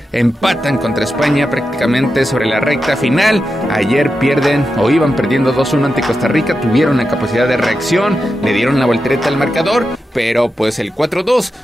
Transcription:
0.41 analog synth pad E3 B3 G#4 D#5, synth pluck G#3 B3 E4 D#5, supersaw synth B3 E4 G#4 D#5 G#5
0.45 synth pluck B4
1.14 supersaw synth B3 E4 G#4 D#5 B5
1.23 clap
1.82 synth pluck G#3 B3 C#4 E4 B4, analog synth pad B3 C#5
2.01 synth pluck G#3 B3 C#4 E4, supersaw synth B3 E4 G#4 C#5 A#5
2.05 synth pluck B4
2.74 supersaw synth B3 E4 G#4 C#5 F#5
2.83 clap
3.01 synth pluck G#3 B3 C#4 E4 B4
3.14 supersaw synth B3 E4 G#4 C#5 G#5
3.61 synth pluck F#3 A#3 C#4 E4 A#4, supersaw synth A#3 E4 F#4 C#5 F#5, analog synth pad A#3 F#4
4.34 supersaw synth A#3 E4 F#4 C#5 G#5
4.43 clap
5.02 synth pluck F#3 A#3 C#4 E4 A#4
5.21 analog synth pad F#3 B3 G#4 D#5, synth pluck G#3 B3 D#4 F#4 B4, supersaw synth B3 F#4 G#4 D#5 A#5
5.94 supersaw synth B3 F#4 G#4 D#5 F#5
6.03 clap
6.21 synth pluck G#3 B3 D#4 F#4 B4
6.34 supersaw synth B3 F#4 G#4 D#5 G#5
6.81 analog synth pad E3 D#5, synth pluck G#3 B3 E4 D#5, supersaw synth B3 E4 G#4 D#5 G#5
6.85 synth pluck B4
7.54 supersaw synth B3 E4 G#4 D#5 B5
7.63 clap
8.22 synth pluck G#3 B3 C#4 E4 B4, analog synth pad C#5
8.41 synth pluck G#3 B3 C#4 E4, supersaw synth B3 E4 G#4 C#5 A#5
8.45 synth pluck B4
9.14 supersaw synth B3 E4 G#4 C#5 F#5
9.23 clap
9.41 synth pluck G#3 B3 C#4 E4 B4
9.54 supersaw synth B3 E4 G#4 C#5 G#5

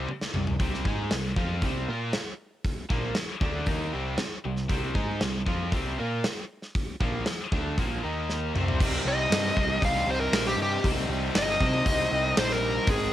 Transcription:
0.08 muted distorted electric guitar stroke, muted picked electric bass stroke, muted overdriven electric guitar stroke, high tom
0.21 snare
0.34 picked electric bass C2, overdriven electric guitar C3 G3, mid tom
0.47 floor tom
0.59 picked electric bass C2, overdriven electric guitar C3 G3 C4, kick, open hi-hat
0.74 snare
0.85 picked electric bass G#2, overdriven electric guitar G#3 D#4 G#4, kick
1.11 picked electric bass C2, overdriven electric guitar C3 G3, snare, open hi-hat
1.36 picked electric bass F2, overdriven electric guitar F3 C4 F4, kick
1.62 picked electric bass C2, overdriven electric guitar C3 G3 C4, kick, open hi-hat
1.88 picked electric bass A#2, overdriven electric guitar A#3 F4 A#4
2.13 snare, open hi-hat
2.65 kick, open hi-hat
2.90 picked electric bass A#1, overdriven electric guitar A#2 F3 A#3, kick
3.15 muted picked electric bass stroke, muted distorted electric guitar stroke, muted overdriven electric guitar stroke, snare, open hi-hat
3.41 picked electric bass D2, overdriven electric guitar D3 A3 D4, kick
3.66 picked electric bass D#2, overdriven electric guitar D#3 A#3 D#4, kick, open hi-hat
3.93 picked electric bass C2, overdriven electric guitar C3 G3 C4
4.18 muted distorted electric guitar stroke, muted overdriven electric guitar stroke, snare, open hi-hat
4.45 picked electric bass C2, overdriven electric guitar C3 G3
4.56 snare
4.69 picked electric bass C2, overdriven electric guitar C3 G3 C4, kick, open hi-hat
4.94 picked electric bass G#2, overdriven electric guitar G#3 D#4 G#4, kick
5.21 picked electric bass C2, overdriven electric guitar C3 G3, snare, open hi-hat
5.47 picked electric bass F2, overdriven electric guitar F3 C4 F4, kick
5.72 picked electric bass C2, overdriven electric guitar C3 G3 C4, kick, open hi-hat
5.98 picked electric bass A#2, overdriven electric guitar A#3 F4 A#4
6.24 snare, open hi-hat
6.62 snare
6.75 kick, open hi-hat
7.00 picked electric bass A#1, overdriven electric guitar A#2 F3 A#3, kick
7.26 muted overdriven electric guitar stroke, muted distorted electric guitar stroke, snare, open hi-hat
7.52 picked electric bass D2, overdriven electric guitar D3 A3 D4, kick
7.78 picked electric bass A#1, overdriven electric guitar A#2 F3 A#3, kick, open hi-hat
8.03 picked electric bass D#2, overdriven electric guitar D#3 A#3 D#4
8.30 snare
8.55 picked electric bass C2, overdriven electric guitar C3 G3 C4, mid tom
8.68 floor tom
8.80 picked electric bass C2, overdriven electric guitar C3 G3 C4 D#4, kick, crash
9.05 picked electric bass C2, overdriven electric guitar C3 G3 C4 D#4, lead electric guitar D#5
9.30 picked electric bass G2, overdriven electric guitar C3 G3 C4 D#4, snare, open hi-hat
9.56 picked electric bass C2, overdriven electric guitar C3 G3 C4 D#4, kick
9.81 picked electric bass C2, overdriven electric guitar C3 G3 C4 D#4, kick, open hi-hat
9.85 lead electric guitar F5
10.06 picked electric bass C2, overdriven electric guitar C3 G3 C4 D#4, lead electric guitar C5
10.20 lead electric guitar A#4
10.32 picked electric bass A#1, overdriven electric guitar C3 G3 C4 D#4, snare, open hi-hat
10.47 lead electric guitar G4, snare
10.56 picked electric bass G2, overdriven electric guitar C3 G3 C4 D#4
10.62 lead electric guitar G4
10.84 picked electric bass C2, overdriven electric guitar C3 G3 C4 D#4, kick, open hi-hat
11.09 picked electric bass C2, overdriven electric guitar C3 G3 C4 D#4
11.35 picked electric bass G1, overdriven electric guitar C3 G3 C4 D#4, lead electric guitar D#5, snare, open hi-hat
11.60 overdriven electric guitar C3 G3 C4 D#4, picked electric bass C3, kick
11.85 picked electric bass C2, overdriven electric guitar C3 G3 C4 D#4, kick, open hi-hat
12.11 picked electric bass C2, overdriven electric guitar C3 G3 C4 D#4
12.36 picked electric bass A#1, overdriven electric guitar C3 G3 C4 D#4, lead electric guitar C5, snare, open hi-hat
12.50 lead electric guitar A#4, snare
12.62 overdriven electric guitar C3 G3 C4 D#4
12.87 picked electric bass G#1, overdriven electric guitar G#2 D#3 G#3 C4 D#4, lead electric guitar G#4, kick, open hi-hat

